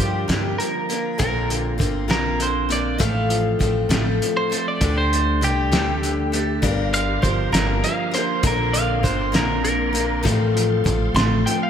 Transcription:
Already playing: G2 D3 F3 G4
0.00 G2 G3 D4 F4 A#4
0.28 G2 G3 A#3 D4 F4 A#4, snare, closed hi-hat
0.59 F3 A#4, closed hi-hat
0.89 A#3 D4 F4 A#4, closed hi-hat
1.18 A#1 A#2 D3 A#3 C4 F4 A#4, kick, closed hi-hat
1.49 D3, closed hi-hat
1.78 G1 D3 A#3 C4 F4 A#4, kick, closed hi-hat
2.08 A#1 A#2 D3 A#3 C4 F4 A#4, snare, closed hi-hat
2.39 D3 C5, closed hi-hat
2.69 A#3 C4 F4 A#4 D5, closed hi-hat
2.98 A1 A2 F3 A3 C4 F4 A4 F5, kick, closed hi-hat
3.29 F3, closed hi-hat
3.59 A1 F3 A3 C4 F4 A4, kick, closed hi-hat
3.89 A1 A2 F3 A3 C4 F4 A4, snare, closed hi-hat
4.22 F3, closed hi-hat
4.37 C5
4.50 A3 C4 F4 A4, closed hi-hat
4.68 D5
4.81 D2 D3 G3 D4 G4 A4, kick, closed hi-hat
4.98 C5
5.12 A3, closed hi-hat
5.41 C2 D3 G3 D4 G4 A4, closed hi-hat
5.71 D2 D3 G3 A3 D4 G4 A4, snare, closed hi-hat
6.03 D3, closed hi-hat
6.32 A3 D4 G4 A4, closed hi-hat
6.62 G1 G2 G3 D4 F4 G4 A#4 F5 A#5, kick, closed hi-hat
6.93 D3 F5, closed hi-hat
7.22 G1 F3 G3 D4 F4 A#4 C5, kick, closed hi-hat
7.52 G1 G3 A#3 D4 F4 A#4, snare, closed hi-hat
7.82 F3 F5, closed hi-hat
8.11 A#3 D4 F4 A#4 C5, closed hi-hat
8.41 A#1 A#2 D3 A#3 C4 F4 A#4 D5 C6, kick, closed hi-hat
8.47 A#4
8.73 D3 F5, closed hi-hat
9.03 G1 D3 A#3 C4 F4 A#4 C5, kick, closed hi-hat
9.32 A#1 A#2 D3 A#3 C4 F4 A#4, snare, closed hi-hat
9.64 D3 A#4, closed hi-hat
9.93 A#3 C4 F4 A#4, closed hi-hat
10.23 A1 A2 F3 A3 C4 F4 A4 F5, kick, closed hi-hat
10.54 F3, closed hi-hat
10.84 A1 F3 A3 C4 F4 A4, kick, closed hi-hat
11.14 A1 A2 F3 A3 C4 F4 A4 C6, snare, closed hi-hat
11.45 F3 G5, closed hi-hat
11.63 F5

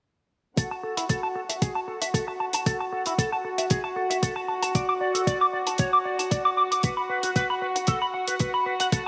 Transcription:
0.57 F#4 A4 F#5, kick, closed hi-hat
0.71 A5
0.83 A4
0.97 E4, closed hi-hat
1.09 A4, kick, closed hi-hat
1.23 A5
1.35 A4
1.49 E5, closed hi-hat
1.62 G#4, kick, closed hi-hat
1.75 A5
1.88 A4
2.02 E5, closed hi-hat
2.14 A4, kick, closed hi-hat
2.28 A5
2.40 A5
2.53 A5, closed hi-hat
2.66 A4, kick, closed hi-hat
2.80 A5
2.93 A4
3.06 E4, closed hi-hat
3.18 A4, kick, closed hi-hat
3.32 A5
3.45 A4
3.58 E5, closed hi-hat
3.70 G#4, kick, closed hi-hat
3.84 A5
3.96 A4
4.10 E5, closed hi-hat
4.23 A4, kick, closed hi-hat
4.36 A5
4.48 A5
4.62 A5, closed hi-hat
4.75 D5, kick, closed hi-hat
4.89 D6
5.01 D5
5.15 A4, closed hi-hat
5.27 D5, kick, closed hi-hat
5.41 D6
5.53 D5
5.67 A5, closed hi-hat
5.78 C#5, kick, closed hi-hat
5.93 D6
6.05 D5
6.19 A5, closed hi-hat
6.31 D5, kick, closed hi-hat
6.45 D6
6.57 D6
6.71 D6, closed hi-hat
6.83 B4, kick, closed hi-hat
6.97 B5
7.10 B4
7.23 F#4, closed hi-hat
7.36 B4, kick, closed hi-hat
7.50 B5
7.62 B4
7.75 F#5, closed hi-hat
7.87 A4, kick, closed hi-hat
8.02 B5
8.14 F#5
8.28 B4, closed hi-hat
8.39 B4, kick, closed hi-hat
8.54 B5
8.66 B4
8.80 F#5, closed hi-hat
8.92 F#4 A4 F#5, kick, closed hi-hat

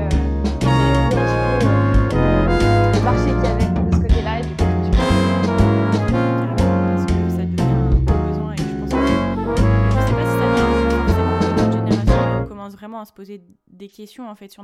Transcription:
Already playing: D#4
0.10 C#2 A#2 D#3 G#3 A#3 C#4, ride
0.44 snare
0.61 C2 A#2 D#3 F3 G#3 A#3 C#4 C#5, hi-hat pedal, ride
0.65 G#4 F5 A#5
0.94 ride
1.10 A#1 A#2 C#3 D#3 F3 G#3 C#4, ride
1.15 F4 C5 C#5 G#5
1.59 G#1 A#2 D#3 F3 G#3 C#4, hi-hat pedal, ride
1.64 G#3 F4 C5 C#5
1.94 kick, ride
2.09 F1 D#3 F3 G#3 B3 D#4 F4, ride
2.13 B3 F4 G#4 D#5
2.44 G#3 B3 D#4 F4 G#4 B4 F5
2.60 G#1 F3 B3 D#4 G#4, hi-hat pedal, ride
2.93 F3 G#3 D4, snare, ride
2.97 A#3 F4 G#4 D5
3.10 A#1 A#2 D3 F#3 G#3 A#3 D4 F4
3.26 snare
3.43 snare
3.59 F2 A#2 F#3 G#3 D4, hi-hat pedal
3.76 floor tom
3.92 floor tom
4.09 D#2 D#3 G#3 C#4 F#4, kick, crash
4.43 ride
4.58 F2 D#3 F#3 G#3 C#4 D#4 F4 F#4 G#4, hi-hat pedal, ride
4.93 C#3 C4, kick, crash
4.97 E3 A#3 E4 G#4 C5
5.09 F#2 F#3 A#3 E4 G#4
5.25 snare
5.42 C#3 E3 A#3, snare
5.47 G#3 C#4 E4 A#4
5.58 G#2 F#3 G#3 A#3 C#4 E4 F#4 G#4 A#4, hi-hat pedal, ride
5.92 C#3 E3 G#3, snare, ride
5.97 A#3 C#4 G#4
6.08 G#2 A#2 C#3 F3 G#3 A#3 C4 C#4 F4 G#4 C5, ride
6.12 C#4
6.44 G#2 C#3 F3 G#3 C4 C#4 F4
6.57 F#2 G#3 A#3 C4 C#4 F4 G#4 A#4 C5, hi-hat pedal, ride
7.07 F2 F3 A3 D#4 F#4, ride
7.58 C2 F3 F#3 A3 C4 D#4 F4 F#4 A4, hi-hat pedal, ride
7.92 kick
8.07 D#2 D#3 F#3 G#3 C#4 D#4 F4 G#4, ride
8.11 F#4
8.57 C#2 D#3 G#3 C#4 F#4, hi-hat pedal, ride
8.90 G#3 C#4 E4 F#4 A#4 C5, ride
9.07 F#1 F#3 A#3, ride
9.11 E4 G#4
9.36 A4
9.44 C#3 E3 G#3 A#3 C#4 E4 A#4
9.56 G#1 F#3 A#3 E4, hi-hat pedal, ride
9.61 E3 A#3 C#4 E4 G#4 C#5
9.91 C4, ride
9.95 G#3 C#4 E4 C5
10.07 A#1 C#3 F3 A#3 C#4 G#4, ride
10.11 G#3 C#4 F4 A#4 C5
10.41 A#3 C#4 F4 G#4 C5
10.57 C#2 A#3 C#4 G#4 C5, hi-hat pedal, ride
10.90 ride
11.07 F2 C3 D#3 F3 A3 D#4 F#4, snare
11.12 F#3 C4 D#4 A4
11.40 snare
11.56 A2 F3 A3 D#4 F4 F#4 C5, snare, hi-hat pedal
11.91 snare
12.07 A#1 A#2 F3 G#3 A#3 C#4 F4 G#4 C5 C#5 F5 A#5, kick, snare, crash

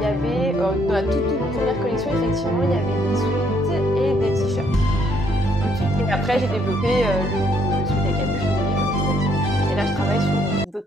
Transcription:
Already playing: C3 D3 G3 D4 C5 G5
0.00 G4 D5
0.15 C2 E4 D5
0.33 C2 D3 F3 G3 C4 D4 F4 C5
0.38 F3
0.42 E4
0.47 A4 D5 E5
0.52 D2 F4
0.68 D2 G3 F4 G4 D5
0.85 D2 F3 E4 F4 A4
1.03 D2 A3 F4 A4 D5
1.22 D2 F4 D5
1.37 D2 A2 F3 B3 E4 F4 B4
1.41 A3 A4
1.48 C4
1.53 A3 A4 C5
1.57 A1 E4 C5
1.73 A1 G3 E4 G4 C5
1.90 A1 E3 A3 C4 E4 A4
2.07 A1 E3 E4 C5
2.26 A1 E4 C5
2.44 A1 G2 E3 F3 C4 E4 F4 A4
2.48 B3
2.52 D4
2.57 D5
2.61 G1 G2 D3 B3 B4
2.78 G3 G4
3.13 A3 A4
3.31 B3 B4
3.48 G2 A3 A4
3.54 B3
3.58 D4
3.62 B4 D5
3.67 G2 D3 G3 B3 G4 D5
3.75 G2
3.98 G2
4.06 G2
4.14 G2
4.20 G2 D4 E5
4.29 G2
4.36 G2 C4 D5
4.43 G2
4.51 G2
4.56 G2 B3 D6
4.66 G2
4.72 G1 G2 G3 E4 C6, concert bass drum, crash
4.83 G3
4.91 G3 C4 E4
5.00 E4 B5
5.08 E3 G3 C4 E4 C5 A5
5.18 E4
5.26 G1 G2 G3 E4 E5 G5
5.36 C6
5.44 G3 E4 E5 A5
5.54 C5
5.61 E3 G3 C4 E4 G5
5.72 C4
5.79 G1 G2 A#3 D4 F5
5.89 D3
5.96 A#3 D4
6.07 F4
6.14 D3 A#3 D4 A#4
6.24 D5
6.31 G1 G2 A#3 D4 E5 F5
6.41 A#5
6.49 A#3 D4 D5 F5
6.59 A#4
6.66 D3 A#3 D4 F4 D6
6.76 D4
6.82 G1 G2 B3 D4 C6
6.93 D3
7.02 B3 D4
7.10 G4 B5
7.18 D3 B3 D4 B4 A5
7.28 D5
7.35 G1 G2 B3 D4 G5
7.45 B5
7.53 B3 D4 A5
7.64 B4
7.70 D3 B3 D4 G4 G5
7.81 D4
7.88 G1 G2 A3 F4 F5
7.99 G3
8.06 A3 C4 F4
8.16 G4
8.23 F3 A3 C4 F4 A4
8.33 C5
8.40 G1 G2 A3 F4 E5 G5
8.49 A5
8.58 A3 F4 D5 G5
8.66 A4
8.74 F3 A3 C4 F4 G4 D6
8.83 C4
8.92 G1 G2 G3 E4 C6
9.01 G3
9.09 G3 C4 E4
9.18 E4 B5
9.26 E3 G3 C4 E4 C5 A5
9.35 E4
9.44 G1 G2 G3 E4 E5 G5
9.53 C6
9.62 G3 E4 E5 A5
9.71 C5
9.79 E3 G3 C4 E4 G5
9.88 C4
9.96 G1 G2 A#3 D4 F5
10.05 D3
10.13 A#3 D4
10.23 F4
10.32 D3 A#3 D4 A#4
10.41 D5
10.50 G1 G2 A#3 D4 E5
10.58 A#5

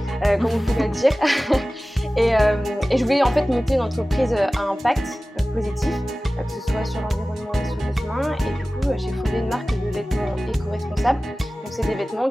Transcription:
Already playing: B1 A#4
0.08 B3 D#4 G#4, closed hi-hat
0.25 E2 G#4, kick, closed hi-hat, cabasa
0.50 E2 B2, closed hi-hat
0.67 B1 E3 G#3 B3 D#4 E4 G#4, kick, closed hi-hat, cabasa
0.94 E2 B2 B3 D#4 G#4, closed hi-hat
1.10 kick, cross-stick, closed hi-hat, cabasa
1.37 E2 B2, closed hi-hat, cabasa
1.53 E3 G#3 B3 D#4 E4 G#4, kick, closed hi-hat, cabasa
1.79 closed hi-hat
1.97 B1 G#4, kick, closed hi-hat, cabasa
2.22 B2 F#3, closed hi-hat
2.38 B1 G#3 B3 D#4 G#4, kick, closed hi-hat, cabasa
2.65 B3 D#4 G#4, closed hi-hat, cabasa
2.82 A#1 F#4, kick, cross-stick, closed hi-hat
3.07 B2 F#3, closed hi-hat, cabasa
3.24 B1 G#3 B3 D#4 G#4, kick, cross-stick, closed hi-hat, cabasa
3.52 B3 D#4 E4 G#4, closed hi-hat
3.68 E2 D#4, kick, closed hi-hat, cabasa
3.93 E2 B2, closed hi-hat
4.10 B1 E3 G#3 B3 D#4 E4 G#4, kick, closed hi-hat, cabasa
4.36 E2 B2 B3 D#4 G#4, closed hi-hat
4.53 kick, cross-stick, closed hi-hat, cabasa
4.79 E2 B2, closed hi-hat, cabasa
4.96 E3 G#3 B3 D#4 E4 G#4, kick, closed hi-hat, cabasa
5.22 closed hi-hat
5.39 B1 G#4, kick, closed hi-hat, cabasa
5.64 B2 F#3, closed hi-hat
5.82 B1 G#3 B3 D#4 G#4, kick, closed hi-hat, cabasa
6.08 B3 D#4 G#4, closed hi-hat, cabasa
6.25 A#1 A#4, kick, cross-stick, closed hi-hat
6.49 B2 F#3, closed hi-hat, cabasa
6.67 B1 G#3 B3 D#4 G#4, kick, closed hi-hat, cabasa
6.94 B3 D#4 G#4, closed hi-hat
7.10 E2 B4, kick, closed hi-hat, cabasa
7.36 E2 B2, closed hi-hat
7.49 C#5
7.54 B1 E3 G#3 B3 D#4 E4 G#4 B4, kick, closed hi-hat, cabasa
7.79 C#2 E2 B2 B3 D#4 G#4, closed hi-hat
7.96 D#2 A#4, kick, cross-stick, closed hi-hat, cabasa
8.22 E2 B2, closed hi-hat, cabasa
8.39 F#1 E3 G#3 B3 D#4 E4 G#4, kick, closed hi-hat, cabasa
8.65 G#4, closed hi-hat
8.82 B1 F#4, kick, closed hi-hat, cabasa
9.08 B2 F#3, closed hi-hat
9.25 B1 D#3 G#3 B3 D#4 G#4, kick, closed hi-hat, cabasa
9.51 C#3 B3 D#4 E4 G#4, closed hi-hat, cabasa
9.68 A#1 B2 F#4, kick, cross-stick, closed hi-hat
9.93 B2 D#3 F#3, closed hi-hat, cabasa
10.11 B1 C#3 G#3 B3 D#4 G#4, kick, closed hi-hat, cabasa
10.37 B3 D#4 G#4, closed hi-hat
10.49 A#4
10.54 E2 C#3 G#4, kick, closed hi-hat, cabasa
10.79 E2 B2, closed hi-hat
10.97 B1 B2 E3 G#3 B3 D#4 E4 G#4, kick, closed hi-hat, cabasa
11.23 E2 B2 B3 D#4 G#4, closed hi-hat
11.39 D#3 A#4, kick, cross-stick, closed hi-hat, cabasa
11.66 E2 B2, closed hi-hat, cabasa
11.82 C#3 E3 G#3 B3 D#4 E4 G#4, kick, closed hi-hat, cabasa
12.08 G#4, closed hi-hat

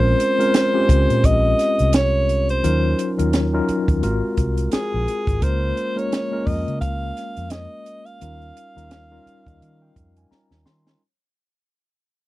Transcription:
Already playing: A#1 G#3 C4 C#4 F4 A#4 C5
0.20 closed hi-hat
0.38 G#3 C4 C#4 F4 A#4, closed hi-hat
0.54 snare, closed hi-hat
0.74 G#3 C4 C#4 F4 G4
0.89 C#2, kick, closed hi-hat
1.10 A#2, closed hi-hat
1.24 A#1 D#5, kick, closed hi-hat
1.59 snare, closed hi-hat
1.79 C2, closed hi-hat
1.93 C#5, snare, closed hi-hat
2.29 closed hi-hat
2.49 C5, closed hi-hat
2.63 D#2 F#3 C#4 D#4 F4 A#4, closed hi-hat
2.99 closed hi-hat
3.18 D#2 F#3 C#4 D#4 F4 A#4, closed hi-hat
3.33 snare, closed hi-hat
3.53 F#3 C#4 D#4 F4 A#4
3.69 muted fingered electric bass stroke, closed hi-hat
3.88 D#2, kick, closed hi-hat
4.02 G#1 G#3 C4 F4 F#4 A#4, closed hi-hat
4.23 muted fingered electric bass stroke
4.37 C2, kick, closed hi-hat
4.57 closed hi-hat
4.72 G#4, muted fingered electric bass stroke, snare, closed hi-hat
4.94 A#1
5.08 closed hi-hat
5.27 G#1, kick, closed hi-hat
5.42 C#2 G#3 A#3 C#4 F4 A#4 C5, kick, closed hi-hat
5.77 closed hi-hat
5.96 G#3 A#3 C#4 F4 A#4 C#5, closed hi-hat
6.12 snare, closed hi-hat
6.31 G#3 A#3 C#4 F4 A#4
6.46 F2 D#5, kick, open hi-hat
6.68 C#3, closed hi-hat
6.81 C#2 F5, kick, closed hi-hat
7.17 snare, closed hi-hat
7.37 F2, closed hi-hat
7.50 D#5, snare, closed hi-hat
7.86 closed hi-hat
8.06 F5, closed hi-hat
8.21 D#2 G3 C#4 D#4 F4 A#4, closed hi-hat
8.42 closed hi-hat
8.57 closed hi-hat
8.76 D#2 G3 C#4 D#4 F4 A#4, closed hi-hat
8.91 snare, closed hi-hat
9.11 G3 C#4 D#4 F4 A#4
9.26 F5, muted fingered electric bass stroke, closed hi-hat
9.47 D#2 D#5, kick, closed hi-hat
9.61 D#3 F5, closed hi-hat
9.82 G5
9.96 F2, kick, closed hi-hat
10.16 G#5, closed hi-hat
10.31 A#5, muted fingered electric bass stroke, snare
10.51 D#2, snare
10.65 D#3 C6, snare
10.87 snare

